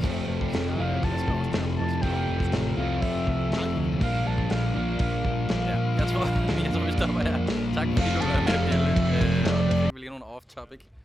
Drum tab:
CC |----------------|----------------|----------------|----------------|
RD |----------------|----------------|----------------|----------------|
HH |o---o---o---o---|o---o---o---o---|o---o---o---o---|o---o---o---o---|
SD |----o-------o---|----o-------o---|----o-------o---|----o-------o---|
BD |o--o----o-o-----|o--o----o-o-----|o--o----o-o-----|o--o----o-o-----|

CC |x---------------|
RD |--x-x-x-x-x-x-x-|
HH |----------------|
SD |----o-------o---|
BD |o--o----o-o-----|